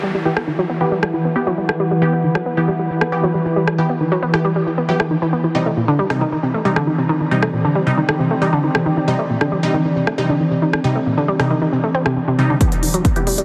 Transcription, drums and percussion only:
0.37 cross-stick medium
1.03 cross-stick medium
1.69 cross-stick medium
2.35 cross-stick medium
3.01 cross-stick medium
3.67 cross-stick medium
4.34 cross-stick medium
5.00 cross-stick medium
6.10 cross-stick medium
6.76 cross-stick medium
7.43 cross-stick loud
8.09 cross-stick loud
8.75 cross-stick loud
9.41 cross-stick medium
10.07 cross-stick medium
10.73 cross-stick medium
11.40 cross-stick medium
12.06 cross-stick medium
12.61 kick loud
12.61 closed hi-hat medium
12.72 closed hi-hat medium
12.83 open hi-hat loud
12.94 closed hi-hat medium
13.05 kick loud
13.05 closed hi-hat medium
13.16 closed hi-hat medium
13.27 open hi-hat loud
13.38 closed hi-hat medium

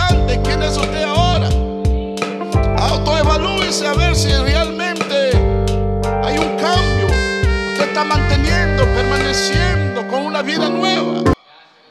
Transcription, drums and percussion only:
0.09 kick medium
0.09 closed hi-hat medium
0.45 closed hi-hat medium
0.79 closed hi-hat medium
0.83 cross-stick medium
1.15 closed hi-hat medium
1.50 kick medium
1.50 closed hi-hat medium
1.85 kick medium
1.85 closed hi-hat soft
2.17 closed hi-hat medium
2.22 cross-stick medium
2.52 kick medium
2.52 closed hi-hat medium
2.88 closed hi-hat medium
3.24 kick medium
3.24 closed hi-hat medium
3.58 closed hi-hat medium
3.62 cross-stick loud
3.94 closed hi-hat medium
4.29 kick medium
4.29 closed hi-hat medium
4.48 kick medium
4.64 closed hi-hat soft
4.96 closed hi-hat medium
5.01 cross-stick loud
5.31 kick medium
5.31 closed hi-hat medium
5.68 closed hi-hat medium
6.04 closed hi-hat medium
6.37 closed hi-hat medium
6.41 cross-stick loud
6.73 closed hi-hat medium
7.09 kick medium
7.09 closed hi-hat medium
7.43 kick medium
7.43 closed hi-hat medium
7.76 closed hi-hat medium
7.80 cross-stick loud
8.11 closed hi-hat medium
8.33 kick medium
8.47 closed hi-hat medium
8.82 kick medium
8.82 closed hi-hat medium
9.16 closed hi-hat medium
9.21 cross-stick loud
9.53 closed hi-hat medium
11.26 kick loud
11.26 closed hi-hat medium
11.26 crash loud

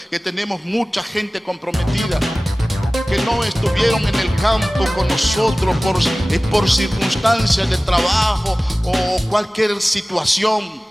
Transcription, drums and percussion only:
1.74 kick loud
1.74 closed hi-hat medium
1.74 tambourine soft
1.87 snare medium
1.87 tambourine soft
1.87 muted conga medium
1.87 low conga medium
1.98 closed hi-hat medium
1.98 tambourine medium
1.98 high conga medium
2.11 closed hi-hat soft
2.11 tambourine soft
2.11 low conga medium
2.22 snare loud
2.22 clap loud
2.22 closed hi-hat medium
2.22 tambourine soft
2.35 tambourine soft
2.35 muted conga medium
2.46 kick medium
2.46 closed hi-hat medium
2.46 tambourine medium
2.60 tambourine soft
2.70 closed hi-hat medium
2.70 tambourine soft
2.70 muted conga medium
2.83 kick loud
2.83 tambourine soft
2.94 closed hi-hat medium
2.94 tambourine medium
3.08 tambourine soft
3.08 high conga medium
3.18 snare loud
3.18 clap loud
3.18 closed hi-hat medium
3.18 tambourine soft
3.18 muted conga medium
3.31 snare soft
3.31 tambourine soft
3.42 closed hi-hat medium
3.42 tambourine medium
3.55 closed hi-hat soft
3.55 tambourine soft
3.55 muted conga medium
3.66 kick loud
3.66 closed hi-hat medium
3.66 tambourine soft
3.79 snare medium
3.79 tambourine soft
3.79 low conga loud
3.90 closed hi-hat medium
3.90 tambourine medium
3.90 high conga medium
4.03 tambourine soft
4.03 muted conga medium
4.03 low conga medium
4.14 snare loud
4.14 clap loud
4.14 closed hi-hat medium
4.14 tambourine soft
4.27 tambourine soft
4.38 kick medium
4.38 closed hi-hat medium
4.38 tambourine medium
4.38 muted conga medium
4.51 tambourine soft
4.62 closed hi-hat medium
4.62 tambourine soft
4.75 kick loud
4.75 tambourine soft
4.86 closed hi-hat medium
4.86 tambourine medium
4.86 muted conga medium
4.86 high conga medium
5.00 tambourine soft
5.10 snare loud
5.10 clap loud
5.10 closed hi-hat medium
5.10 tambourine soft
5.23 tambourine soft
5.23 muted conga medium
5.34 closed hi-hat medium
5.34 tambourine medium
5.47 tambourine soft
5.58 kick loud
5.58 closed hi-hat loud
5.58 tambourine soft
5.71 snare medium
5.71 tambourine soft
5.71 muted conga medium
5.71 low conga loud
5.82 closed hi-hat medium
5.82 tambourine medium
5.82 high conga medium
5.95 closed hi-hat soft
5.95 tambourine soft
5.95 low conga medium
6.06 snare loud
6.06 clap loud
6.06 closed hi-hat medium
6.06 tambourine soft
6.06 muted conga medium
6.19 tambourine soft
6.30 kick loud
6.30 closed hi-hat medium
6.30 tambourine medium
6.43 tambourine soft
6.54 closed hi-hat medium
6.54 tambourine soft
6.54 muted conga medium
6.67 kick medium
6.67 tambourine soft
6.78 closed hi-hat medium
6.78 tambourine medium
6.91 tambourine soft
6.91 muted conga medium
6.91 high conga medium
7.02 snare loud
7.02 clap loud
7.02 closed hi-hat medium
7.02 tambourine soft
7.15 snare soft
7.15 tambourine soft
7.26 closed hi-hat medium
7.26 tambourine medium
7.39 closed hi-hat soft
7.39 tambourine soft
7.39 muted conga medium
7.50 kick loud
7.50 closed hi-hat medium
7.50 tambourine soft
7.63 snare medium
7.63 tambourine soft
7.74 closed hi-hat medium
7.74 tambourine medium
7.87 tambourine soft
7.98 snare loud
7.98 clap loud
7.98 closed hi-hat medium
7.98 tambourine soft
8.11 tambourine soft
8.22 kick medium
8.22 closed hi-hat medium
8.22 tambourine medium
8.35 tambourine soft
8.46 closed hi-hat medium
8.46 tambourine soft
8.59 kick loud
8.59 tambourine soft
8.70 closed hi-hat medium
8.70 tambourine medium
8.83 tambourine soft
8.94 snare loud
8.94 clap loud
8.94 closed hi-hat medium
8.94 tambourine soft
9.07 tambourine soft
9.18 closed hi-hat medium
9.18 tambourine medium
9.31 tambourine soft

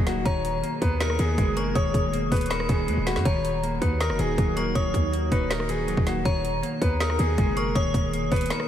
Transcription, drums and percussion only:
0.07 snare medium
0.07 closed hi-hat medium
0.25 kick loud
0.25 closed hi-hat medium
0.45 closed hi-hat medium
0.63 closed hi-hat medium
0.82 kick medium
0.82 closed hi-hat medium
1.00 snare loud
1.00 closed hi-hat medium
1.10 cross-stick medium
1.19 closed hi-hat medium
1.38 kick loud
1.38 closed hi-hat medium
1.57 closed hi-hat medium
1.75 kick loud
1.75 closed hi-hat medium
1.94 kick medium
1.94 closed hi-hat medium
2.13 closed hi-hat medium
2.32 kick medium
2.32 closed hi-hat soft
2.32 open hi-hat medium
2.36 closed hi-hat medium
2.41 closed hi-hat medium
2.46 closed hi-hat medium
2.51 snare loud
2.51 closed hi-hat medium
2.60 cross-stick medium
2.69 kick loud
2.69 closed hi-hat medium
2.88 closed hi-hat medium
3.07 snare medium
3.07 closed hi-hat medium
3.16 snare medium
3.25 kick loud
3.25 closed hi-hat medium
3.45 closed hi-hat medium
3.63 closed hi-hat medium
3.82 kick medium
3.82 closed hi-hat medium
4.00 snare loud
4.00 closed hi-hat medium
4.10 cross-stick medium
4.19 closed hi-hat medium
4.38 kick loud
4.38 closed hi-hat medium
4.57 closed hi-hat medium
4.75 kick loud
4.75 closed hi-hat medium
4.94 kick loud
4.94 closed hi-hat medium
5.14 closed hi-hat medium
5.32 kick medium
5.32 closed hi-hat medium
5.51 snare loud
5.51 closed hi-hat medium
5.60 cross-stick medium
5.69 closed hi-hat medium
5.88 closed hi-hat medium
5.97 kick medium
6.07 snare medium
6.07 closed hi-hat medium
6.25 kick loud
6.25 closed hi-hat medium
6.45 closed hi-hat medium
6.63 closed hi-hat medium
6.82 kick loud
6.82 closed hi-hat medium
7.00 snare loud
7.00 closed hi-hat medium
7.10 cross-stick medium
7.19 closed hi-hat medium
7.38 kick loud
7.38 closed hi-hat medium
7.57 closed hi-hat medium
7.75 kick loud
7.75 closed hi-hat medium
7.94 kick loud
7.94 closed hi-hat medium
8.13 closed hi-hat medium
8.32 kick medium
8.32 closed hi-hat soft
8.32 open hi-hat medium
8.36 closed hi-hat medium
8.41 closed hi-hat medium
8.46 closed hi-hat medium
8.50 snare loud
8.50 closed hi-hat medium
8.60 cross-stick medium

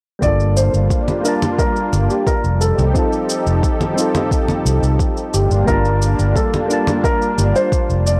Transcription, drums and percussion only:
0.22 kick medium
0.22 shaker soft
0.40 shaker soft
0.57 shaker medium
0.74 shaker soft
0.90 kick medium
0.90 shaker soft
1.08 high conga medium
1.08 shaker soft
1.25 shaker medium
1.42 high conga medium
1.42 shaker soft
1.59 kick medium
1.59 shaker soft
1.76 shaker soft
1.93 high conga soft
1.93 shaker medium
2.10 shaker soft
2.27 kick medium
2.27 shaker soft
2.44 shaker soft
2.61 shaker medium
2.79 high conga soft
2.79 shaker soft
2.95 kick medium
2.95 shaker soft
3.13 shaker soft
3.29 shaker medium
3.47 shaker soft
3.63 kick medium
3.63 shaker soft
3.81 high conga medium
3.81 shaker soft
3.98 shaker medium
4.15 high conga medium
4.15 shaker soft
4.31 kick loud
4.31 shaker soft
4.48 high conga medium
4.48 shaker soft
4.66 shaker medium
4.83 shaker soft
4.99 kick loud
4.99 shaker soft
5.17 shaker soft
5.34 shaker medium
5.51 shaker soft
5.68 kick medium
5.68 shaker soft
5.85 shaker soft
6.02 shaker medium
6.19 shaker soft
6.36 kick medium
6.36 shaker soft
6.54 high conga medium
6.54 shaker soft
6.70 shaker medium
6.87 high conga medium
6.87 shaker soft
7.04 kick loud
7.04 shaker soft
7.22 shaker soft
7.38 high conga medium
7.38 shaker medium
7.56 shaker soft
7.72 kick loud
7.72 shaker soft
7.90 shaker soft
8.07 shaker medium

